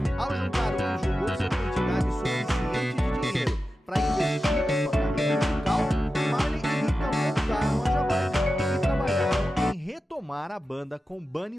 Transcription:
0.05 F#1 C#3 F#3 B3 C#4 F#4 B4 C#5, kick, closed hi-hat
0.30 F#2, closed hi-hat
0.54 F#1 C#4 F#4 B4 C#5, kick, clap, closed hi-hat
0.78 F#2, closed hi-hat
1.02 F#1 C#4 F#4 B4 E5, kick, closed hi-hat
1.27 F#2, closed hi-hat
1.39 F#2
1.51 F#2 C#4 F#4 B4 C#5, kick, clap, closed hi-hat
1.76 B1 D3 A3 D4 F#4 A4 B4, closed hi-hat
2.00 kick, closed hi-hat
2.25 B2, open hi-hat
2.49 B1 D4 F#4 A4 B4, kick, clap, closed hi-hat
2.74 B2, open hi-hat
2.98 B1 D4 F#4 A4 C#5, kick, closed hi-hat
3.23 B2, open hi-hat
3.35 B2
3.47 kick, snare
3.95 D2 C#3 D3 A3 C#4 D4 F#4 A4 F#5, kick, closed hi-hat, crash
4.20 D3 E5, open hi-hat
4.44 D2 A3 C#4 D4 F#4 A4 D5, kick, clap, closed hi-hat
4.57 C#5
4.69 D3 C#5, open hi-hat
4.93 A1 A3 C#4 D4 F#4 A4 E5, kick, closed hi-hat
5.17 D3 D5, open hi-hat
5.29 A3 C#4 D4 F#4 A4
5.42 D2, kick, clap, closed hi-hat
5.66 A1 F#5, open hi-hat
5.78 A3 C#4 D4 F#4 A4
5.91 D2, kick, closed hi-hat
6.15 D3 A3 C#4 D4 F#4 A4, open hi-hat
6.39 D2, kick, clap, closed hi-hat
6.63 D3 A3 C#4 D4 F#4 A4, open hi-hat
6.88 A1, kick, closed hi-hat
7.00 A3 C#4 D4 F#4 A4
7.12 D3, open hi-hat
7.37 D2, kick, clap, closed hi-hat
7.49 A3 C#4 D4 F#4 A4
7.61 C#2, open hi-hat
7.85 F#1 C#3 F#3 B3 C#4 F#4 B4 F#5, kick, closed hi-hat
8.10 F#2 E5, open hi-hat
8.34 F#1 F#3 B3 C#4 F#4 B4 D5, kick, clap, closed hi-hat
8.46 C#5
8.58 F#2 C#5, open hi-hat
8.83 C#2 F#3 B3 C#4 F#4 B4 E5, kick, closed hi-hat
9.08 F#2 D5, open hi-hat
9.20 F#3 B3 C#4 F#4 B4
9.32 F#1, kick, clap, closed hi-hat
9.56 B1 D3 A3 B3 D4 F#4 A4 F#5, open hi-hat

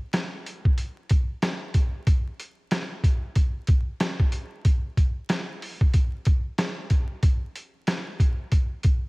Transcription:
0.13 cross-stick, snare, closed hi-hat
0.46 closed hi-hat
0.65 kick
0.78 closed hi-hat
1.09 kick, closed hi-hat
1.42 cross-stick, snare, closed hi-hat
1.74 kick, closed hi-hat
2.07 kick, closed hi-hat
2.40 closed hi-hat
2.71 cross-stick, snare, closed hi-hat
3.04 kick, closed hi-hat
3.36 kick, closed hi-hat
3.67 kick, closed hi-hat
4.00 cross-stick, snare, closed hi-hat
4.20 kick
4.32 closed hi-hat
4.65 kick, closed hi-hat
4.97 kick, closed hi-hat
5.29 cross-stick, snare, closed hi-hat
5.62 open hi-hat
5.81 kick
5.94 kick, closed hi-hat
6.25 kick, closed hi-hat
6.58 cross-stick, snare, closed hi-hat
6.90 kick, closed hi-hat
7.23 kick, closed hi-hat
7.56 closed hi-hat
7.87 cross-stick, snare, closed hi-hat
8.20 kick, closed hi-hat
8.52 kick, closed hi-hat
8.83 kick, closed hi-hat

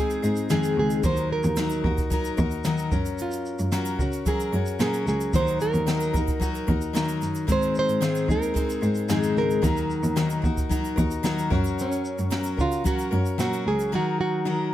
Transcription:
Already playing: D#2 G#3 C4 D#4 G#4
0.00 G#4
0.10 shaker
0.22 G#2 G#3 C4 D#4 G#4, shaker
0.36 shaker
0.50 F2 G#2 D#3 G#3 C4 D#4 G#4, snare, shaker
0.63 shaker
0.77 C#2 G#4
0.90 shaker
1.03 D#2 D#3 F#3 D#4 F#4 A#4 C5, kick, shaker
1.16 shaker
1.32 A#4
1.43 D#2, shaker
1.56 D#3 F#3 D#4 F#4 A#4, snare, shaker
1.69 shaker
1.84 D#2 D#4 F#4 A#4, kick
1.98 kick, shaker
2.10 F#3 D#4 F#4 A#4, kick, shaker
2.24 shaker
2.37 D#2 D#4 F#4 A#4, kick, shaker
2.50 shaker
2.64 D#3 F#3 D#4 F#4 A#4, snare, shaker
2.78 shaker
2.92 F#2 F#3 C#4 A#4, kick, shaker
3.05 shaker
3.18 F4, shaker
3.31 shaker
3.33 shaker
3.46 shaker
3.59 F#2, shaker
3.72 F#3 C#4 F#4 A#4, snare, shaker
3.85 shaker
3.99 C#3 C#4 F#4 A#4, kick, shaker
4.12 shaker
4.26 F#3 C#4 F#4 G#4 A#4, kick, shaker
4.40 shaker
4.52 F#2 C#4 F#4 A#4, shaker
4.66 shaker
4.67 shaker
4.79 A#2 F#3 C#4 F#4 G#4 A#4, snare, shaker
4.93 shaker
5.06 C#2 G#4, snare, shaker
5.20 shaker
5.33 D#2 D#3 F#3 D#4, kick, shaker
5.35 F#4 A#4 C5, shaker
5.47 shaker
5.48 shaker
5.60 A#4, shaker
5.73 D#2, shaker
5.87 D#3 F#3 D#4 F#4 A#4, snare, shaker
6.00 shaker
6.02 shaker
6.13 D#2 F#4 A#4, kick, shaker
6.16 D#4, shaker
6.27 kick, shaker
6.40 F#3 D#4 F#4 A#4, kick, shaker
6.54 shaker
6.67 D#2 D#4 F#4 A#4, kick, shaker
6.81 shaker
6.93 D#3 F#3 D#4 F#4 A#4, snare, shaker
7.08 shaker
7.21 F#2, snare, shaker
7.35 shaker
7.47 G#2 D#3 G#3 C4 D#4 G#4, kick, shaker
7.52 C5
7.62 shaker
7.75 shaker
7.79 C5
7.88 G#2, shaker
8.01 G#2 D#3 G#3 C4 D#4 G#4, snare, shaker
8.15 shaker
8.28 D#2 G#3 C4 D#4 G#4 A#4, kick, shaker
8.42 shaker
8.54 G#3 C4 D#4 G#4, kick, shaker
8.70 shaker
8.81 G#2 G#3 C4 D#4 G#4, shaker
8.95 shaker
8.97 shaker
9.08 F2 G#2 D#3 G#3 C4 D#4 G#4, snare, shaker
9.23 shaker
9.36 C#2 A#4, snare
9.50 shaker
9.62 D#2 D#3 F#3 D#4 F#4 A#4, kick, shaker
9.77 shaker
9.90 shaker
10.03 D#2, shaker
10.16 D#3 F#3 D#4 F#4 A#4, snare, shaker
10.30 shaker
10.42 D#2 D#4 F#4 A#4, kick, shaker
10.57 kick, shaker
10.69 F#3 D#4 F#4 A#4, kick, shaker
10.85 shaker
10.96 D#2 D#4 F#4 A#4, kick, shaker
11.11 shaker
11.23 D#3 F#3 D#4 F#4 A#4, snare, shaker
11.38 shaker
11.50 F#2 F#3 C#4 F#4 A#4, kick, snare
11.64 shaker
11.66 shaker
11.79 C#4, shaker
11.92 shaker
12.05 shaker
12.18 F#2, shaker
12.30 F#3 C#4 F#4 A#4, snare, shaker
12.43 shaker
12.46 shaker
12.57 C#3 C#4 F4 F#4 A#4, kick, shaker
12.72 shaker
12.84 F#3 C#4 F#4 A#4, kick, shaker
12.99 shaker
13.00 shaker
13.11 F#2 C#4 F#4 A#4, shaker
13.26 shaker
13.38 A#2 F#3 C#4 F#4 A#4, snare, shaker
13.53 shaker
13.66 C#2 G#4, snare
13.79 shaker
13.92 D#3 F#3 D#4 F#4 A#4
14.21 F#4
14.45 D#3 F#3 D#4 F#4 A#4

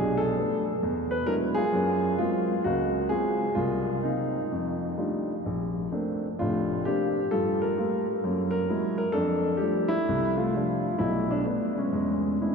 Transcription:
Already playing: B1 D4 G#4
0.17 A4
0.37 A3 B3 D4
0.83 E2
1.11 B4
1.26 F#3 G#3 D4 E4 A#4
1.55 F4 G#4
1.72 F#2 A#3
2.18 F#3 G#3 A#3 C4 F4
2.64 C#2 A#3 F#4
3.09 F#3 G#3 A#3 C4 F4 G#4
3.55 C2 A#3 F4
4.02 A#3 C4 D#4
4.52 F2
4.97 G3 A3 D4 D#4 F4
5.46 A#1
5.92 A3 A#3 C4 D4
6.39 F1 A2 D4 F4
6.85 A3 A#3 C4 D4 G4
7.31 G2 F4 A4
7.62 A#4
7.77 G3 A3 A#3 F4
8.24 F#2 A#3
8.51 A#4
8.68 F#3 G#3 A#3 E4
8.98 A#4
9.12 F2 D4 A4
9.57 G3 G4
9.62 F3 A3 D4
9.88 E4
10.09 C2
10.37 A3 F4
10.55 F3 G3 A3 D4
10.98 B1 A3 E4
11.30 D4
11.45 A3 B3 D4
11.78 G#3 C#4
11.93 E2 G#3
12.42 G#3 C4 D4 E4

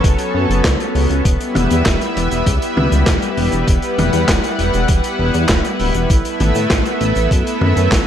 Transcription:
Already playing: F#3 B3 C#4 A4 C#5
0.04 F#1, kick, closed hi-hat
0.18 closed hi-hat
0.34 F#2
0.49 F#1, closed hi-hat
0.64 C#2, kick, snare, clap, closed hi-hat
0.80 closed hi-hat
0.95 C#2, open hi-hat
1.10 C#2, closed hi-hat
1.25 E1 G3 E4 B4 E5, kick, closed hi-hat, shaker
1.41 closed hi-hat, shaker
1.55 E1, closed hi-hat, mid tom
1.70 E2, closed hi-hat, shaker
1.86 E1, kick, snare, clap, closed hi-hat, shaker
2.01 closed hi-hat, shaker
2.16 E1, closed hi-hat
2.31 E1, closed hi-hat, shaker
2.46 C#2, kick, closed hi-hat, shaker
2.62 closed hi-hat, shaker
2.77 C#2, mid tom
2.92 C#2, closed hi-hat, shaker
3.06 E1, kick, snare, clap, closed hi-hat, shaker
3.22 closed hi-hat, shaker
3.37 E1, open hi-hat
3.52 E1, closed hi-hat, shaker
3.68 E1 F#5, kick, closed hi-hat, shaker
3.82 closed hi-hat, shaker
3.98 E1, closed hi-hat, mid tom
4.13 E2, closed hi-hat, shaker
4.28 E1, kick, snare, clap, closed hi-hat, shaker
4.43 closed hi-hat, shaker
4.59 E1, closed hi-hat
4.74 E1, closed hi-hat, shaker
4.88 E1, kick, closed hi-hat, shaker
5.04 closed hi-hat, shaker
5.19 E1
5.34 E2, closed hi-hat, shaker
5.49 E1, kick, snare, clap, closed hi-hat, shaker
5.64 closed hi-hat, shaker
5.79 D1, open hi-hat
5.94 E1, closed hi-hat, shaker
6.10 A1 A3 B3 E5, kick, closed hi-hat, shaker
6.25 closed hi-hat, shaker
6.40 A1, closed hi-hat, mid tom
6.55 A2, closed hi-hat, shaker
6.70 A1, kick, snare, clap, closed hi-hat, shaker
6.85 closed hi-hat, shaker
7.01 A1, closed hi-hat
7.15 A1, closed hi-hat, shaker
7.31 F#2, kick, closed hi-hat, shaker
7.47 closed hi-hat, shaker
7.61 F#2, mid tom
7.77 F#2, closed hi-hat, shaker
7.92 A1, kick, snare, clap, closed hi-hat, shaker

